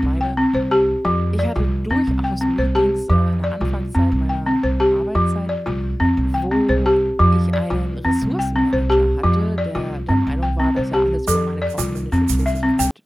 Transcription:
0.02 upright bass C2
0.21 balafon G5
0.37 balafon C4
0.53 upright bass C2, balafon C5
0.71 balafon G4 A5
1.05 upright bass F2, balafon F3 F4
1.39 balafon D5
1.56 upright bass C2, balafon F4
1.90 upright bass F2, balafon C4
2.07 upright bass C2
2.24 balafon G5
2.41 balafon C4
2.58 upright bass C2, balafon C5
2.75 balafon G4 A5
3.09 upright bass F2, balafon F3
3.44 balafon D5
3.61 upright bass C2, balafon F4
3.95 upright bass F2, balafon C4
4.12 upright bass C2
4.29 balafon G5
4.47 balafon C4
4.63 upright bass C2, balafon C5
4.80 balafon G4 A5
5.15 upright bass F2, balafon F3 F4
5.49 balafon D5
5.66 upright bass C2, balafon F4
6.00 upright bass F2, balafon C4
6.17 upright bass C2
6.34 balafon G5
6.51 balafon C4
6.69 upright bass C2, balafon C5
6.86 balafon G4 A5
7.19 upright bass F2, balafon F3 F4
7.53 balafon D5
7.70 upright bass C2, balafon F4
8.05 upright bass F2, balafon C4
8.22 upright bass C2
8.39 balafon G5
8.56 balafon C4
8.73 upright bass C2, balafon C5
8.90 balafon G4 A5
9.23 upright bass F2, balafon F3 F4
9.58 balafon D5
9.75 upright bass C2, balafon F4
10.09 upright bass G2, balafon C4
10.27 upright bass C2
10.43 balafon G5
10.60 balafon C4
10.76 upright bass C2, balafon C5
10.93 balafon G4 A5
11.28 upright bass F2, balafon F3 A4, shaker
11.62 balafon D5
11.70 shaker
11.78 upright bass C2, balafon F4, shaker
11.96 shaker
12.12 upright bass F2, balafon C4, shaker
12.29 upright bass C2, shaker
12.38 shaker
12.46 balafon E5, shaker
12.55 shaker
12.63 balafon C4
12.79 upright bass C2, balafon G5, shaker

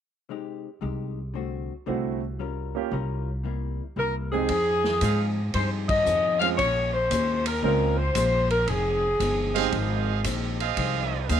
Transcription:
0.29 hollow-body jazz guitar C3 G#3 D#4 G4
0.81 upright bass C2, hollow-body jazz guitar C3 G#3 D#4 G4
1.34 hollow-body jazz guitar D3 A3 C4 F#4
1.86 upright bass C2, hollow-body jazz guitar D3 A3 C4 F#4, grand piano A3 C4 E4 F#4
2.39 hollow-body jazz guitar G3 C#4 F4 A#4
2.75 grand piano A#3 C#4 F4 G4
2.91 upright bass C2, hollow-body jazz guitar G3 C#4 F4 A#4
3.44 hollow-body jazz guitar C3 G3 A#3 E4
3.96 upright bass C2, hollow-body jazz guitar C3 G3 A#3 E4, saxophone section A#4
4.32 grand piano F2 G#3 C4 D#4 G4, saxophone section G#4
4.49 upright bass F2, hollow-body jazz guitar F3 C4 D#4 G#4, kick, ride
4.84 snare
5.01 upright bass G#2, hollow-body jazz guitar F3 C4 D#4 G#4, trumpet section G#4 C5 D#5 F5, kick, hi-hat pedal, ride
5.54 upright bass G2, hollow-body jazz guitar F3 C4 D#4 G#4, saxophone section C5, kick, ride
5.89 saxophone section D#5, kick, ride
6.06 upright bass F2, hollow-body jazz guitar F3 C4 D#4 G#4, hi-hat pedal
6.40 grand piano G#3 C4 C#4 F4, saxophone section F5, ride
6.58 upright bass A#1, hollow-body jazz guitar A#2 G#3 C#4 F4, saxophone section C#5, kick, ride
6.94 saxophone section C5
7.11 upright bass D#2, hollow-body jazz guitar A#2 G#3 C#4 F4, kick, hi-hat pedal, ride
7.46 saxophone section A#4, ride
7.62 upright bass C#2, hollow-body jazz guitar A#2 G#3 C#4 F4, grand piano G#3 C4 C#4 F4, saxophone section A#4, kick
7.97 saxophone section C5
8.15 upright bass A#1, hollow-body jazz guitar A#2 G#3 C#4 F4, kick, hi-hat pedal, ride
8.50 saxophone section A#4, ride
8.67 upright bass F1, hollow-body jazz guitar F2 D#3 G#3 C4, saxophone section G#4, kick, ride
9.19 upright bass G1, hollow-body jazz guitar F2 D#3 G#3 C4, kick, hi-hat pedal, ride
9.55 grand piano G#3 C4 D#4 G4, trumpet section G#4 C5 D#5 F5, ride
9.71 upright bass G#1, hollow-body jazz guitar F2 D#3 G#3 C4, kick, ride
10.24 upright bass A#1, hollow-body jazz guitar F2 D#3 G#3 C4, kick, hi-hat pedal, ride
10.60 trumpet section G#4 C5 D#5 F5, ride
10.77 upright bass C2, hollow-body jazz guitar F2 D#3 G#3 C4, kick, ride
11.28 upright bass D#2, hollow-body jazz guitar F2 D#3 G#3 C4, trumpet section G#4 C5 D#5 F5, kick, hi-hat pedal, ride

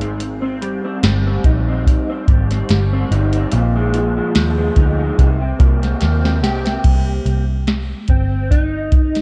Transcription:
Already playing: picked electric bass G#1, clean electric guitar G#2 D#3 D#4
0.01 clean electric guitar C4, closed hi-hat
0.20 closed hi-hat
0.42 clean electric guitar C4
0.61 clean electric guitar G3, closed hi-hat
0.85 clean electric guitar C4
1.03 picked electric bass G1, clean electric guitar G3, snare, closed hi-hat
1.27 clean electric guitar C4
1.44 picked electric bass A#1, clean electric guitar D#4, kick, closed hi-hat
1.68 clean electric guitar C4
1.87 kick, closed hi-hat
2.09 clean electric guitar C4
2.28 picked electric bass G#1, clean electric guitar G3, kick, closed hi-hat
2.51 clean electric guitar C4, snare, closed hi-hat
2.69 picked electric bass G1, clean electric guitar G3, snare, closed hi-hat
2.93 clean electric guitar C4
3.11 picked electric bass G1, clean electric guitar D#4, closed hi-hat
3.33 clean electric guitar C4, closed hi-hat
3.52 picked electric bass A#1, clean electric guitar A#2, closed hi-hat
3.76 clean electric guitar G#3
3.94 clean electric guitar F3, closed hi-hat
4.17 clean electric guitar G#3
4.35 picked electric bass D#2, clean electric guitar F3, snare, closed hi-hat
4.58 clean electric guitar G#3
4.76 picked electric bass D2, clean electric guitar D#4, kick, closed hi-hat
4.99 clean electric guitar G#3
5.19 picked electric bass C2, clean electric guitar C3, kick, closed hi-hat
5.41 clean electric guitar C4
5.59 picked electric bass C2, clean electric guitar A#3, kick, closed hi-hat
5.82 clean electric guitar C4, snare, closed hi-hat
6.01 picked electric bass D#2, clean electric guitar A#3, snare, closed hi-hat
6.24 clean electric guitar C4, snare
6.43 picked electric bass C2, clean electric guitar G4, snare, closed hi-hat
6.65 clean electric guitar C4, snare, closed hi-hat
6.84 picked electric bass C2, kick, closed hi-hat, crash
7.25 picked electric bass C2, closed hi-hat
7.67 snare, closed hi-hat
8.08 picked electric bass G1, clean electric guitar C4, kick, closed hi-hat
8.51 clean electric guitar D#4, kick, closed hi-hat
8.92 kick, closed hi-hat
9.15 snare, closed hi-hat

